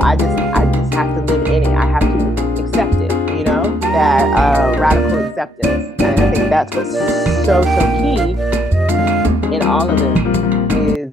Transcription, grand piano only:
0.19 G#3 B3 F4 G4
0.56 G#3 B3 F4 G4
0.92 A#3 D4 D#4 G4
1.28 A#3 D4 D#4 A#4
1.64 A#3 D4 D#4 G4
2.01 A#3 D4 D#4 G4
2.37 C4 D4 F4 G#4
2.73 C4 D4 F4 G#4
3.09 C4 D4 F4 G#4
3.46 C4 D4 F4 G#4
3.82 A#3 D4 F4 G4
4.18 A#3 D4 F4 G4
4.54 A#3 D4 F4 G4
4.91 A#3 D4 F4 A#4
5.63 C4 D4 F4
6.00 D4 F4 G4
6.18 D4 F4 G4
6.37 D4 F4 G4
6.72 A#3 D4 D#4 F4
7.00 A#3 D4 D#4 G4
7.35 A#3 D4 D#4 F4
7.53 A#3 D4 D#4 G4
7.80 A#3 D4 D#4 F4
8.88 G#3 C4 D4 F4
8.98 G#3 C4 D4 F4
9.42 G#3 C4 D4 G#4
9.61 G3 A#3 C4 F4
9.88 G3 A#3 C4 D#4
10.25 G3 A#3 C4 F4
10.42 G3 A#3 C4 F4
10.69 G3 A#3 C4 D#4

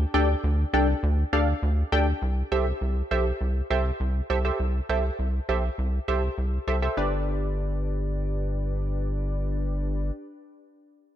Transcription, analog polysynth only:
0.14 D4 G4 A4 D5 G5
0.74 D4 G4 A4 D5 G5
1.33 D4 G4 A4 D5 F5
1.92 D4 G4 A4 D5 G5
2.52 G4 A4 C5 E5
3.11 G4 A4 C5 E5
3.70 G4 A4 C5 E5
4.30 G4 A4 C5 E5
4.45 G4 A4 C5 E5
4.89 G4 A4 C5 E5
5.49 G4 A4 C5 E5
6.08 G4 A4 C5 E5
6.68 G4 A4 C5 E5
6.82 G4 A4 C5 E5
6.97 D4 G4 B4 D5

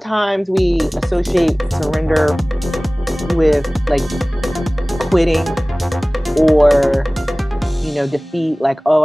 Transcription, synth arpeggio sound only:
4.33 G#4
4.55 F4
4.89 G#4
5.12 F4
5.46 G#4
5.69 F4
6.03 G#4
6.25 F4
6.60 G#4
6.83 F4
7.16 F5
7.28 F4
7.39 G4
7.51 G#4
7.62 F4

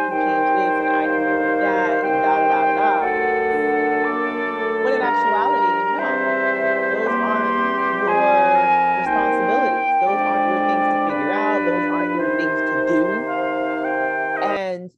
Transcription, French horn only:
0.09 G3
2.02 G3
3.00 A3
4.05 A#3
4.54 A3
5.02 G3
5.98 G3
7.06 G3
8.06 F3
9.06 A#3
10.07 G#3
11.09 G3
11.62 F3
12.18 D#3

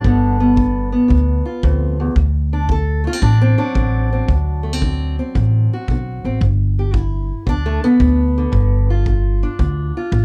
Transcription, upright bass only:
0.04 G1
1.10 D2
1.64 D2
2.16 D2
3.23 A1
3.75 A1
4.28 D2
5.36 A1
5.88 B1
6.24 A1
6.41 G1
7.47 D2
8.00 D2
8.53 G1
9.59 D2
10.12 A1

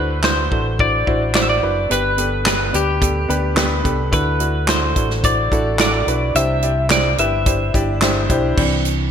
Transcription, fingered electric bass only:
Already playing: D2
0.51 A1
1.07 A1
1.63 F#1
1.90 G1
2.74 D2
3.29 D2
3.85 C2
4.12 D2
4.96 A1
5.52 A1
6.07 B1
6.35 C2
7.18 G1
7.74 G1
8.30 B1
8.57 C2

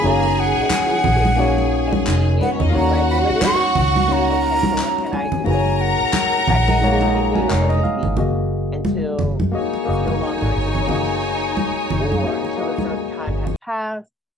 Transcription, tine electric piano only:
Already playing: C#4 D#4 F#4 C#5
0.00 A#3 C#4 D#4 F#4
0.05 C#5
1.36 A#3 C#4 D#4 F#4 C#5
2.72 A#3 C#4 D#4 F#4 C#5
4.08 A#3 C#4 D#4 F#4 C#5
5.44 A#3 D#4 F#4 G#4 B4
5.54 C#5
6.80 F#3 G#3 D#4 G#4 C#5
6.87 A#3
7.15 A#5
7.35 G#5
7.48 F#5
7.83 F5
8.16 A#3 F#4 G#4 D#5
9.52 A#3 F#4 G#4 D#5
9.86 A#3 F#4 G#4 D#5
10.87 A#3 F#4 G#4 D#5
12.23 A#3 F#4 G#4 D#5
12.57 A#3 F#4 G#4 D#5

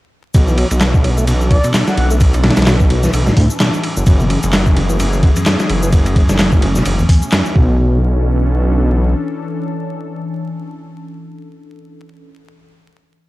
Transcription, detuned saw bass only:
0.35 B1
0.71 B1
1.98 B1
2.57 B1
3.13 B1
3.37 D2
3.97 F#1
4.07 F#1
4.44 F#1
5.70 F#1
6.30 F#1
6.86 F#1
7.56 B1

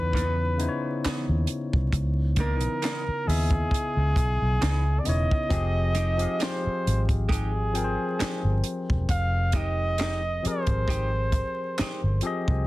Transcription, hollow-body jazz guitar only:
0.14 E3 B3 D#4
1.05 E3 B3 D#4
2.38 D#3 A#3 D4
2.55 E3 B3 D#4
2.82 E3 B3 D#4
4.61 E3 B3 D#4
5.95 G#3 D#4 G4
6.39 G#3 D#4 G4
7.29 G#3 D#4 G4
8.19 G#3 D#4 G4
9.53 G#3 D#4 G4
9.99 G#3 D#4 G4
10.88 G#3 D#4 G4
11.79 G#3 D#4 G4

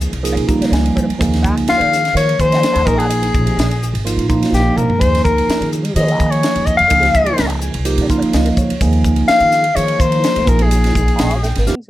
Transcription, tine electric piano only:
Already playing: F3 A#3 D#4 G#4
0.23 F3 A#3 D#4 G#4
0.47 F3 G3 A#3 D#4
0.73 G#5
1.19 F3 A#3 D#4 G#4
2.14 F3 A#3 D#4 A#4
2.40 F3 A#3 D#4 G#4
2.86 F3 A#3 D#4 G#4
4.05 F3 A#3 D#4 F4
4.29 F3 A#3 D#4 F4
4.98 F3 A#3 D#4 G#4
5.95 F3 A#3 D#4 G#4
6.18 F3 A#3 D#4 G#4
6.89 F3 A#3 D#4 G#4
7.63 G#5
7.85 F3 A#3 D#4 G4 G5
8.09 F3 A#3 D#4 F4 F5
8.34 D#5
8.58 C#5
8.81 F3 A#3 D#4 G#4
9.75 F3 A#3 D#4 G#4
9.98 F3 A#3 D#4 A#4
10.46 F3 A#3 D#4 G#4
11.43 G5
11.67 F3 A#3 D#4 G4 F5

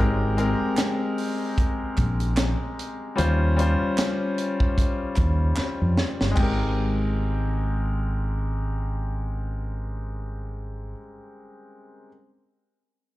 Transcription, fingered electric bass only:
Already playing: G#1
0.61 muted fingered electric bass stroke
1.98 A#1
3.19 D#2
3.82 muted fingered electric bass stroke
5.18 D#2
5.59 muted fingered electric bass stroke
5.82 F2
6.21 G1
6.37 G#1

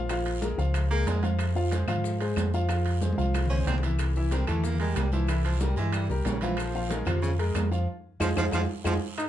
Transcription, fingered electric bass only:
Already playing: A#1
0.58 C#2
1.06 F2
1.87 G#2
2.36 F2
3.18 C2
3.66 C2
4.48 E2
4.96 C2
5.76 G2
6.09 C2
6.25 A#1
7.06 F2
7.54 F2
8.20 F2
8.37 F2
8.52 F2
8.84 F2

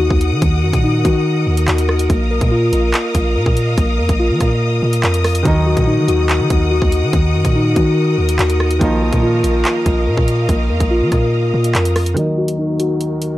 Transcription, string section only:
Already playing: A#4 D#5 F#5 D#6
2.10 F5 D#6
5.46 A#4 F#5
8.81 D#5 F5
12.17 D#2 D#3 F#4 A#4

